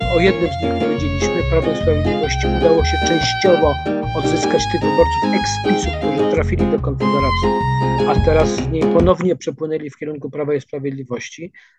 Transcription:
0.00 0.27 A#1 loud
0.00 0.29 F5 medium
0.25 0.39 A#3 medium
0.25 0.40 C#4 medium
0.25 0.39 F4 medium
0.25 0.40 A#4 medium
0.25 0.47 C#5 medium
0.42 0.76 F2 medium
0.42 0.84 F5 medium
0.62 0.76 A#3 medium
0.62 0.77 C#4 medium
0.62 0.77 F4 soft
0.62 0.77 A#4 medium
0.80 0.94 A#3 medium
0.80 0.94 C#4 medium
0.80 0.94 F4 medium
0.80 0.95 A#4 medium
0.80 1.67 C#5 medium
0.98 1.23 F1 medium
1.21 1.35 G#3 medium
1.21 1.35 C4 medium
1.21 1.35 F4 soft
1.21 1.36 G#4 medium
1.40 1.54 C2 medium
1.62 1.76 G#3 medium
1.62 1.77 C4 medium
1.62 1.77 F4 medium
1.62 1.77 G#4 medium
1.62 2.08 D#5 medium
1.81 2.06 F1 medium
2.04 2.19 G#3 medium
2.04 2.18 C4 medium
2.04 2.19 F4 medium
2.04 2.19 G#4 medium
2.04 2.25 F5 medium
2.23 2.57 C2 medium
2.23 2.65 G5 medium
2.43 2.57 G#3 medium
2.43 2.57 C4 soft
2.43 2.57 F4 medium
2.43 2.57 G#4 medium
2.60 2.74 G#3 medium
2.60 2.74 C4 medium
2.60 2.75 F4 medium
2.60 2.75 G#4 medium
2.60 2.79 G#5 medium
2.79 3.04 D#2 medium
2.79 3.82 G5 loud
3.01 3.16 G3 medium
3.01 3.16 A#3 medium
3.01 3.16 D#4 medium
3.01 3.17 G4 medium
3.20 3.34 A#1 medium
3.44 3.57 G3 medium
3.44 3.58 A#3 medium
3.44 3.58 D#4 medium
3.44 3.58 G4 medium
3.63 3.87 D#2 medium
3.86 3.99 G3 medium
3.86 3.99 A#3 medium
3.86 3.99 D#4 medium
3.86 4.00 G4 medium
4.03 4.36 A#1 medium
4.03 4.44 G5 medium
4.23 4.36 G3 medium
4.23 4.37 A#3 medium
4.23 4.37 D#4 medium
4.23 4.38 G4 medium
4.42 4.55 G3 medium
4.42 4.55 A#3 medium
4.42 4.55 D#4 medium
4.42 4.55 G4 medium
4.42 4.82 G#5 medium
4.58 4.83 G#1 medium
4.82 4.95 G#3 medium
4.82 4.96 C4 medium
4.82 4.96 D#4 medium
4.82 4.96 G#4 medium
4.82 5.25 A#5 medium
5.00 5.14 D#2 medium
5.22 5.36 G#3 medium
5.22 5.37 C4 medium
5.22 5.37 D#4 medium
5.22 5.37 G#4 medium
5.22 5.65 G#5 loud
5.41 5.66 G#1 medium
5.64 5.78 G#3 medium
5.64 5.78 C4 medium
5.64 5.78 D#4 medium
5.64 5.78 G#4 medium
5.64 5.82 G5 medium
5.82 6.16 D#2 loud
5.82 5.94 F5 medium
5.93 6.02 D#5 medium
6.01 6.15 G#3 medium
6.01 6.16 C4 medium
6.01 6.16 D#4 medium
6.01 6.16 G#4 medium
6.01 6.22 F5 medium
6.17 6.32 G#3 medium
6.17 6.32 C4 medium
6.17 6.33 D#4 medium
6.17 6.33 G#4 medium
6.22 6.30 D#5 medium
6.37 6.62 F1 medium
6.59 6.73 G#3 medium
6.59 6.74 C4 medium
6.59 6.74 F4 medium
6.59 6.74 G#4 medium
6.78 6.92 C2 medium
7.00 7.15 G#3 medium
7.00 7.15 C4 medium
7.00 7.15 F4 medium
7.00 7.16 G#4 medium
7.00 7.45 C6 medium
7.19 7.44 F1 medium
7.42 7.56 G#3 medium
7.42 7.56 C4 medium
7.42 7.57 F4 medium
7.42 7.57 G#4 medium
7.42 8.00 A#5 medium
7.61 7.94 C2 medium
7.80 7.94 G#3 soft
7.80 7.95 C4 medium
7.80 7.95 F4 medium
7.80 7.95 G#4 medium
7.98 8.11 G#3 medium
7.98 8.12 C4 medium
7.98 8.12 F4 medium
7.98 8.12 G#4 medium
7.98 8.39 G#5 medium
8.16 8.41 F1 medium
8.16 davul low loud
8.40 8.53 G#3 medium
8.40 8.54 C4 soft
8.40 8.54 F4 medium
8.40 8.54 G#4 medium
8.40 davul high medium
8.57 8.71 C2 medium
8.57 davul high medium
8.81 8.94 G#3 medium
8.81 8.95 C4 medium
8.81 8.95 F4 medium
8.81 8.96 G#4 medium
8.81 davul high medium
8.91 davul high soft
8.98 9.10 F1 medium
8.98 davul high medium
8.98 davul low medium

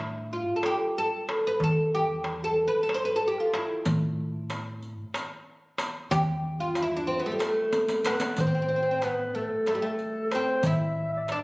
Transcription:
0.00 0.41 A2 loud
0.00 0.32 E4 medium
0.31 0.56 F4 medium
0.31 darbuka ka soft
0.56 0.63 A4 medium
0.63 0.98 G4 medium
0.63 darbuka tek medium
0.98 1.47 A4 medium
1.29 darbuka tek medium
1.47 1.62 B4 medium
1.60 2.67 E2 medium
1.60 1.94 A4 medium
1.60 darbuka dum medium
1.95 2.44 G4 medium
2.24 darbuka tek medium
2.44 2.65 A4 medium
2.57 darbuka ka soft
2.68 2.81 B4 loud
2.83 2.94 A4 medium
2.89 darbuka tek medium
2.94 3.05 C5 loud
3.05 3.15 B4 medium
3.16 3.27 A4 loud
3.28 3.40 G4 medium
3.40 3.54 F4 medium
3.54 4.89 E4 medium
3.54 darbuka tek medium
3.85 4.93 A2 loud
3.85 riq medium
3.85 darbuka dum medium
4.50 riq soft
4.50 darbuka tek medium
4.83 riq soft
4.83 darbuka ka soft
5.14 riq medium
5.14 darbuka tek medium
5.78 riq medium
5.78 darbuka tek medium
6.11 7.19 E2 loud
6.11 6.57 G4 loud
6.11 riq medium
6.11 darbuka dum loud
6.60 6.82 F4 medium
6.75 riq medium
6.75 darbuka tek medium
6.82 6.97 E4 medium
6.97 7.08 D4 medium
7.07 7.19 C4 medium
7.19 7.26 B3 medium
7.26 7.32 A3 medium
7.32 7.39 G3 medium
7.39 8.12 A3 medium
7.39 riq medium
7.39 darbuka tek medium
7.73 riq medium
7.73 darbuka tek medium
7.88 riq medium
7.88 darbuka ka medium
8.04 8.40 B3 medium
8.04 8.42 B4 medium
8.04 riq medium
8.04 darbuka tek medium
8.20 riq medium
8.20 darbuka ka medium
8.37 9.45 A1 medium
8.37 8.46 C4 medium
8.37 9.05 C5 medium
8.37 riq medium
8.37 darbuka dum medium
8.47 8.53 C4 medium
8.55 8.61 C4 medium
8.62 8.67 C4 medium
8.69 8.75 C4 medium
8.76 8.81 C4 medium
8.83 8.90 C4 medium
8.91 8.98 C4 medium
9.02 9.34 B3 medium
9.02 9.37 B4 medium
9.02 riq soft
9.02 darbuka tek medium
9.35 9.67 A3 medium
9.35 9.68 A4 medium
9.35 darbuka ka soft
9.66 9.74 A3 medium
9.66 9.82 A4 medium
9.66 riq soft
9.66 darbuka tek medium
9.75 9.82 G3 medium
9.82 10.34 A3 medium
9.82 10.34 A4 medium
9.99 riq soft
9.99 darbuka ka soft
10.31 10.66 C4 medium
10.31 10.68 C5 medium
10.31 riq soft
10.31 darbuka tek medium
10.63 11.43 A1 medium
10.63 11.31 E4 medium
10.63 11.12 E5 medium
10.63 riq medium
10.63 darbuka dum medium
11.13 11.18 E5 medium
11.17 11.22 D5 medium
11.17 11.32 E5 medium
11.28 11.43 D4 medium
11.28 11.43 D5 medium
11.28 riq soft
11.28 darbuka tek medium

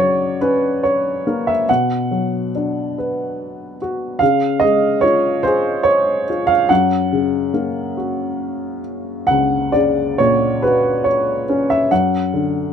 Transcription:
0.00 1.64 F#2 soft
0.00 1.22 C#3 soft
0.00 1.65 F#3 soft
0.00 0.37 C#5 medium
0.00 1.70 D5 medium
0.00 1.69 F#5 medium
0.41 1.65 C#4 soft
0.41 0.81 B4 medium
0.83 1.49 C#5 medium
1.27 1.68 A#3 medium
1.47 1.69 E5 medium
1.69 4.18 B2 medium
1.69 2.51 F#5 medium
2.11 3.76 F#3 soft
2.55 4.17 D4 soft
2.98 4.18 B4 soft
3.82 4.21 F#4 medium
4.19 6.67 C#3 medium
4.19 4.62 F5 medium
4.60 6.25 G#3 soft
4.60 5.03 D#5 medium
5.01 6.28 F4 medium
5.01 5.44 C#5 medium
5.43 6.67 G#4 medium
5.43 5.87 C5 medium
5.83 6.50 C#5 medium
6.30 6.70 F4 medium
6.47 6.70 F5 medium
6.69 9.26 F#2 medium
6.69 7.49 F#5 medium
7.13 8.81 C#3 soft
7.54 9.26 A#3 soft
7.97 9.72 F#4 soft
9.27 9.75 F#5 medium
9.31 11.87 C#2 medium
9.72 11.45 C#3 soft
9.72 10.19 D5 medium
10.18 11.87 A#2 soft
10.18 10.64 C#5 medium
10.62 11.87 F#4 soft
10.62 11.07 B4 medium
11.04 11.65 C#5 medium
11.49 11.89 C#4 medium
11.70 11.91 E5 medium
11.91 12.72 F#2 medium
11.91 12.70 F#5 medium
12.34 12.72 D3 soft

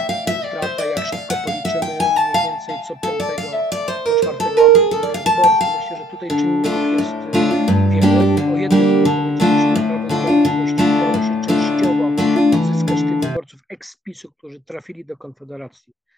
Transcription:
0.09 0.27 F5 medium
0.27 0.44 E5 loud
0.44 0.61 D5 medium
0.62 0.78 C5 medium
0.78 0.96 D5 loud
0.97 1.12 E5 loud
1.12 1.30 F5 loud
1.30 1.47 F#5 loud
1.47 1.64 F5 medium
1.65 1.81 E5 loud
1.82 1.99 G5 medium
2.00 2.16 G#5 loud
2.16 2.34 A5 loud
2.34 2.44 F5 loud
3.03 3.19 A4 loud
3.20 3.37 D5 medium
3.38 3.54 F5 loud
3.54 3.71 E5 medium
3.72 3.88 D5 loud
3.88 4.05 C5 loud
4.05 4.22 A#4 loud
4.22 4.39 C5 medium
4.40 4.57 A4 medium
4.57 4.74 A#4 medium
4.75 4.91 G#4 loud
4.91 5.03 A4 medium
5.03 5.14 D5 medium
5.14 5.26 F5 loud
5.26 5.43 A5 loud
5.44 5.60 G5 loud
5.61 5.93 F5 loud
6.30 6.62 D3 medium
6.64 6.97 D3 medium
6.64 6.97 A3 medium
6.64 6.98 D4 medium
6.64 6.98 F4 loud
6.98 7.64 A2 medium
7.33 7.50 D3 medium
7.33 7.51 A3 medium
7.33 7.51 D4 medium
7.33 7.50 F4 medium
7.51 7.68 D4 soft
7.51 7.67 F4 medium
7.68 8.34 G2 medium
8.01 8.19 G3 medium
8.01 8.20 A#3 medium
8.01 8.20 D4 loud
8.01 8.19 G4 medium
8.20 8.37 D4 soft
8.20 8.36 G4 medium
8.37 9.03 D3 medium
8.70 9.04 G3 medium
8.70 9.05 A#3 medium
8.70 9.05 D4 medium
8.70 9.05 G4 medium
9.05 9.38 D3 medium
9.40 9.73 D3 loud
9.40 9.74 A3 loud
9.40 9.74 D4 medium
9.40 9.74 F4 loud
9.75 10.41 A2 medium
10.09 10.27 D3 medium
10.09 10.27 A3 medium
10.09 10.27 D4 medium
10.09 10.26 F4 loud
10.27 10.45 D4 soft
10.27 10.44 F4 medium
10.45 10.77 D3 medium
10.78 11.11 D3 medium
10.78 11.12 A3 medium
10.78 11.12 D4 medium
10.78 11.13 F4 medium
11.14 11.80 A2 medium
11.48 11.81 D3 medium
11.48 11.82 A3 medium
11.48 11.82 D4 loud
11.48 11.82 F4 medium
11.83 12.16 D3 medium
12.17 12.35 D3 medium
12.17 12.35 A3 loud
12.17 12.36 D4 medium
12.17 12.35 F4 medium
12.36 12.53 D4 medium
12.36 12.52 F4 medium
12.52 12.85 E3 medium
12.88 13.21 D3 medium
13.22 13.37 C3 medium

